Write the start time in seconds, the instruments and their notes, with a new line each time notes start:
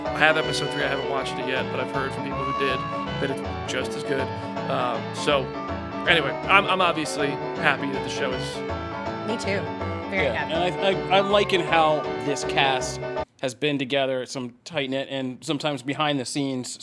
0.05 upright bass D2, steel-string acoustic guitar D3 A3 C4 F#4 A4, honky-tonk piano D5 F#5 A5
0.28 steel-string acoustic guitar C4 F#4 A4, tenor saxophone B4, honky-tonk piano D5 F#5 C6, muted upright bass stroke
0.43 upright bass C2, steel-string acoustic guitar D3 A3 C4 F#4 A4, honky-tonk piano D5 F#5 A5
0.66 steel-string acoustic guitar C4 F#4 A4, honky-tonk piano D5 F#5 A5, muted upright bass stroke
0.80 upright bass B1, steel-string acoustic guitar A3 C4 F#4 A4, honky-tonk piano D5 F#5 A5
1.03 steel-string acoustic guitar C4 F#4 A4, tenor saxophone A4, honky-tonk piano D5 F#5 A5, muted upright bass stroke
1.17 upright bass A#1, steel-string acoustic guitar D3 A3 C4 F#4 A4, tenor saxophone F#4, honky-tonk piano D5 F#5 A5
1.40 steel-string acoustic guitar C4 F#4 A4, tenor saxophone A4, honky-tonk piano D5 F#5 A5, muted upright bass stroke
1.56 upright bass A1, steel-string acoustic guitar A2 E3 G3 C#4 E4 A4, honky-tonk piano C#5 E5 A5
1.79 steel-string acoustic guitar G3 C#4 E4 A4, honky-tonk piano C#5 E5 A5, muted upright bass stroke
1.93 upright bass B1, steel-string acoustic guitar A2 E3 G3 C#4 E4 A4, honky-tonk piano C#5 E5 A5
2.17 steel-string acoustic guitar G3 C#4 E4 A4, honky-tonk piano C#5 E5 A5, muted upright bass stroke
2.30 upright bass C#2, steel-string acoustic guitar G3 C#4 E4 A4, honky-tonk piano C#5 E5 A5, tenor saxophone C#5
2.54 steel-string acoustic guitar G3 C#4 E4 A4, honky-tonk piano C#5 E5 G5, muted upright bass stroke
2.68 upright bass D2, steel-string acoustic guitar A2 E3 G3 C#4 E4 A4, honky-tonk piano C#5 E5 G5
2.92 steel-string acoustic guitar G3 C#4 E4 A4, honky-tonk piano C#5 E5 A5
3.06 upright bass C#2, steel-string acoustic guitar A2 E3 G3 C#4 E4 A4, tenor saxophone B4, honky-tonk piano C#5 E5 A5
3.29 steel-string acoustic guitar G3 C#4 E4 A4, tenor saxophone A4, honky-tonk piano C#5 E5 A5, muted upright bass stroke
3.43 upright bass E2, steel-string acoustic guitar A2 E3 G3 C#4 E4 A4, tenor saxophone F#4, honky-tonk piano C#5 E5 A5
3.67 steel-string acoustic guitar G3 C#4 E4 A4, tenor saxophone A4, honky-tonk piano C#5 E5 A5, muted upright bass stroke
3.81 upright bass A2, steel-string acoustic guitar G3 C#4 E4 A4, honky-tonk piano C#5 E5 A5
4.03 steel-string acoustic guitar G3 C#4 E4 A4, honky-tonk piano C#5 E5 A5, muted upright bass stroke
4.18 upright bass G2, steel-string acoustic guitar A2 E3 G3 C#4 E4 A4, honky-tonk piano C#5 E5 A5
4.42 steel-string acoustic guitar G3 C#4 E4 A4, honky-tonk piano C#5 E5 A5
4.56 upright bass A2, steel-string acoustic guitar A2 E3 G3 C#4 E4 A4, honky-tonk piano C#5 E5 A5
4.79 steel-string acoustic guitar G3 C#4 E4 A4, honky-tonk piano C#5 E5 A5, muted upright bass stroke
4.93 upright bass A1, steel-string acoustic guitar A2 E3 G3 C#4 E4 A4, tenor saxophone A4, honky-tonk piano C#5 E5 A5
5.16 steel-string acoustic guitar G3 C#4 E4 A4, tenor saxophone C5, honky-tonk piano C#5 E5 A5, muted upright bass stroke
5.30 upright bass C#2, steel-string acoustic guitar G3 C#4 E4 A4, tenor saxophone A4, honky-tonk piano C#5 E5 A5
5.54 steel-string acoustic guitar G3 C#4 E4 A4, tenor saxophone G4, honky-tonk piano C#5 E5 A5, muted upright bass stroke
5.67 upright bass E2, steel-string acoustic guitar A2 E3 G3 C#4 E4 A4, tenor saxophone E4, honky-tonk piano C#5 E5 A5
5.91 steel-string acoustic guitar G3 C#4 E4 A4, tenor saxophone G4, honky-tonk piano C#5 E5 A5, muted upright bass stroke
6.05 upright bass D2, steel-string acoustic guitar D3 A3 C4 F#4 A4, tenor saxophone E4, honky-tonk piano D5 F#5 A5
6.28 steel-string acoustic guitar C4 F#4 A4, tenor saxophone D#4, honky-tonk piano D5 F#5 A5, muted upright bass stroke
6.43 upright bass C2, steel-string acoustic guitar D3 A3 C4 F#4 A4, tenor saxophone D4, honky-tonk piano D5 F#5 A5
6.66 tenor saxophone C4, steel-string acoustic guitar C4 F#4 A4, honky-tonk piano D5 F#5 A5
6.80 upright bass A1, steel-string acoustic guitar A3 C4 F#4 A4, tenor saxophone D4, honky-tonk piano D5 F#5 C6
7.03 tenor saxophone C4, steel-string acoustic guitar C4 F#4 A4, honky-tonk piano D5 F#5 A5, muted upright bass stroke
7.18 upright bass G#1, steel-string acoustic guitar D3 A3 C4 F#4 A4, tenor saxophone A3, honky-tonk piano D5 F#5 A5
7.41 tenor saxophone E3, steel-string acoustic guitar C4 F#4 A4, honky-tonk piano D5 F#5 B5, muted upright bass stroke
7.55 upright bass A1, steel-string acoustic guitar A2 E3 G3 C#4 G4 A4, tenor saxophone E3, honky-tonk piano C#5 E5 A5
7.78 steel-string acoustic guitar G3 C#4 G4 A4, honky-tonk piano C#5 E5 B5, muted upright bass stroke
7.93 upright bass B1, steel-string acoustic guitar A2 E3 G3 C#4 G4 A4, tenor saxophone A4, honky-tonk piano C#5 E5 A5
8.16 steel-string acoustic guitar G3 C#4 G4 A4, honky-tonk piano C#5 E5 A5, muted upright bass stroke
8.31 upright bass C#2, steel-string acoustic guitar G3 C#4 G4 A4, tenor saxophone B4, honky-tonk piano C#5 E5 A5
8.53 steel-string acoustic guitar G3 C#4 G4 A4, tenor saxophone A4, honky-tonk piano C#5 E5 A5, muted upright bass stroke
8.68 upright bass E2, steel-string acoustic guitar A2 E3 G3 C#4 G4 A4, tenor saxophone E4, honky-tonk piano C#5 E5 A5
8.91 steel-string acoustic guitar G3 C#4 G4 A4, tenor saxophone C#4, honky-tonk piano C#5 E5 B5, muted upright bass stroke
9.05 upright bass A2, steel-string acoustic guitar A2 E3 G3 C#4 G4 A4, tenor saxophone E4, honky-tonk piano C#5 E5 A5
9.28 steel-string acoustic guitar G3 C#4 G4 A4, tenor saxophone C#4, honky-tonk piano C#5 E5 A5, muted upright bass stroke
9.42 upright bass G2, steel-string acoustic guitar A2 E3 G3 C#4 G4 A4, tenor saxophone A3, honky-tonk piano C#5 E5 A5
9.65 tenor saxophone F#3, steel-string acoustic guitar G3 C#4 G4 A4, honky-tonk piano C#5 E5 A5, muted upright bass stroke
9.79 upright bass F#2, tenor saxophone E3, steel-string acoustic guitar G3 C#4 G4 A4, honky-tonk piano C#5 E5 A5
10.02 steel-string acoustic guitar G3 C#4 G4 A4, honky-tonk piano C#5 E5 A5, muted upright bass stroke
10.16 upright bass E2, steel-string acoustic guitar A2 E3 G3 C#4 G4 A4, honky-tonk piano C#5 E5 A5
10.39 steel-string acoustic guitar G3 C#4 G4 A4, honky-tonk piano C#5 E5 A5, muted upright bass stroke
10.54 upright bass D2, steel-string acoustic guitar D3 A3 C4 F#4 A4, honky-tonk piano D5 F#5 A5
10.77 steel-string acoustic guitar C4 F#4 A4, tenor saxophone A4, honky-tonk piano D5 F#5 A5
10.92 upright bass B1, steel-string acoustic guitar D3 A3 C4 F#4 A4, honky-tonk piano D5 F#5 A5
11.15 steel-string acoustic guitar C4 F#4 A4, honky-tonk piano D5 F#5 B5, tenor saxophone D5, muted upright bass stroke
11.29 upright bass C2, steel-string acoustic guitar A3 C4 F#4 A4, tenor saxophone C5, honky-tonk piano D5 F#5 A5
11.51 steel-string acoustic guitar C4 F#4 A4, tenor saxophone A4, honky-tonk piano D5 F#5 B5, muted upright bass stroke
11.66 upright bass B1, steel-string acoustic guitar D3 A3 C4 F#4 A4, tenor saxophone C5, honky-tonk piano D5 F#5 A5
11.89 steel-string acoustic guitar C4 F#4 A4, tenor saxophone D5, honky-tonk piano D5 F#5 A5, muted upright bass stroke
12.04 upright bass A1, steel-string acoustic guitar D3 A3 C4 F#4 A4, tenor saxophone A4, honky-tonk piano D5 F#5 A5
12.27 steel-string acoustic guitar C4 F#4 A4, honky-tonk piano D5 F#5 A5, muted upright bass stroke
12.41 upright bass B1, steel-string acoustic guitar D3 A3 C4 F#4 A4, honky-tonk piano D5 F#5 A5
12.64 steel-string acoustic guitar C4 F#4 A4, honky-tonk piano D5 F#5 A5
12.79 upright bass C2, steel-string acoustic guitar A3 C4 F#4 A4, honky-tonk piano D5 F#5 A5
13.01 steel-string acoustic guitar C4 F#4 A4, honky-tonk piano D5 F#5 A5, muted upright bass stroke
13.16 upright bass D2, steel-string acoustic guitar D3 A3 C4 F#4 A4, honky-tonk piano D5 F#5 A5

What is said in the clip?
I have episode three. I haven't watched it yet, but I've heard from people who did that it's just as good. Um, so anyway, I'm I'm obviously happy that the show is Me too. Very yeah, happy. and I, I I liken how this cast has been together, some tight knit, and sometimes behind the scenes.